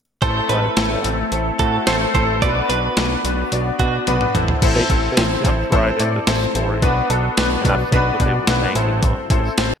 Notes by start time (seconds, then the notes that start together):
0.22 A1 A3 C4 E4 A4 C5, kick, closed hi-hat
0.49 A1 A3 C4 E4 A4 B4, closed hi-hat
0.77 A1 A3 C4 E4 A4, snare, closed hi-hat
1.04 A1 A3 C4 E4 A4, closed hi-hat
1.32 A1 A3 C4 E4 A4, closed hi-hat
1.59 A2 A3 C4 E4 F#4 A4, kick, closed hi-hat
1.87 A1 A3 C4 E4 A4 C5, snare, closed hi-hat
2.14 A1 A3 C4 E4 A4 C5, kick, closed hi-hat
2.42 B1 B3 D4 F#4 B4 D5, kick, closed hi-hat
2.69 B1 B3 D4 F#4 B4, closed hi-hat
2.97 B1 B3 D4 F#4 B4, snare, closed hi-hat
3.24 B1 B3 D4 F#4 B4, closed hi-hat
3.52 B1 B3 D4 F#4 D5, closed hi-hat
3.79 B2 B3 D4 F#4 B4, kick, closed hi-hat
4.07 B1 B3 D4 F#4 B4, closed hi-hat, high tom
4.21 mid tom
4.35 A1 C4 E4 A4 C5, closed hi-hat, mid tom
4.48 floor tom
4.62 A1 C4 E4 A4 C5, kick, closed hi-hat, crash
4.90 A1 C4 E4 A4 C5, kick, closed hi-hat
5.17 A1 C4 E4 A4 C5, snare, closed hi-hat
5.44 A1 C4 E4 A4 C5, kick, closed hi-hat
5.72 A1 C4 E4 A4 C5, kick, closed hi-hat
6.00 A2 C4 E4 A4 D5, closed hi-hat
6.27 A1 C4 E4 A4 C5, snare, closed hi-hat
6.55 A1 C4 E4 A4 C5, closed hi-hat
6.82 B1 B3 D4 F#4 B4, kick, closed hi-hat
7.10 B1 B3 D4 F#4 A4, closed hi-hat
7.37 B1 B3 D4 F#4 B4, snare, closed hi-hat
7.65 B1 B3 D4 F#4 B4, kick, closed hi-hat
7.92 B1 B3 D4 F#4 B4, kick, closed hi-hat
8.20 B2 B3 D4 F#4 D5, kick, closed hi-hat
8.47 B1 B3 D4 F#4 B4, snare, closed hi-hat
8.75 A1 C4 E4 A4 C5, closed hi-hat
9.03 kick, closed hi-hat
9.30 A1 C4 E4 A4 C5, kick, closed hi-hat
9.58 A1 C4 E4 A4 C5, snare, closed hi-hat